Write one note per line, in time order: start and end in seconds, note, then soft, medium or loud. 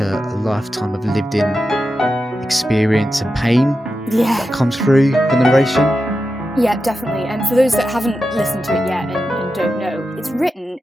0.00 0.14 G#2 medium
0.00 0.14 D#3 soft
0.00 0.14 C4 soft
0.00 0.13 D#4 medium
0.00 0.13 F#4 medium
0.00 0.14 G#4 medium
0.00 0.14 C5 medium
0.00 0.14 D#5 medium
0.00 0.14 F#5 medium
0.00 0.14 G#5 medium
0.13 1.05 B2 medium
0.44 1.06 F#3 soft
0.76 1.07 F#4 soft
1.08 1.99 C#3 medium
1.38 2.00 G#3 soft
1.38 1.54 D#4 medium
1.38 1.55 D#5 medium
1.54 1.70 E4 medium
1.54 1.69 E5 medium
1.70 2.00 C#4 medium
1.70 2.00 G#4 medium
1.70 2.02 G#5 medium
2.00 2.92 B2 medium
2.00 3.22 F#4 medium
2.00 3.22 B4 medium
2.00 3.22 D#5 medium
2.00 3.21 F#5 medium
2.31 2.92 F#3 soft
2.63 2.94 D#4 medium
2.94 3.84 C#3 medium
3.24 3.85 G#3 medium
3.56 3.87 E4 medium
3.86 4.77 A2 medium
4.18 4.79 E3 medium
4.49 4.80 C#4 medium
4.80 5.72 G#2 medium
5.12 5.74 D#3 medium
5.12 5.27 D#4 medium
5.12 5.28 D#5 medium
5.29 5.43 E4 medium
5.29 5.45 E5 medium
5.44 5.75 C4 medium
5.44 5.74 F#4 medium
5.44 5.74 F#5 loud
5.75 7.67 C#2 medium
5.75 7.02 E4 medium
5.75 7.02 G#4 medium
5.75 7.02 C#5 medium
5.75 7.01 E5 medium
6.07 6.71 G#2 soft
6.39 7.67 E3 medium
6.72 7.38 G#2 soft
7.06 7.70 C#3 soft
7.06 7.37 E5 medium
7.40 7.71 G#2 soft
7.40 7.70 G#5 medium
7.72 8.66 C#2 soft
7.72 8.65 G#4 medium
7.72 8.23 D#5 medium
8.06 8.67 G#2 soft
8.21 8.37 C#5 medium
8.37 8.68 C#3 soft
8.37 8.69 D#5 medium
8.68 9.60 F#2 medium
8.68 9.58 A4 medium
8.68 9.16 E5 medium
9.01 9.60 C#3 soft
9.15 9.29 C#5 medium
9.30 9.61 A3 soft
9.30 9.62 B4 medium
9.59 10.49 G#2 medium
9.59 10.49 D#4 soft
9.59 10.48 C5 medium
9.93 10.49 D#3 soft
10.24 10.49 C4 soft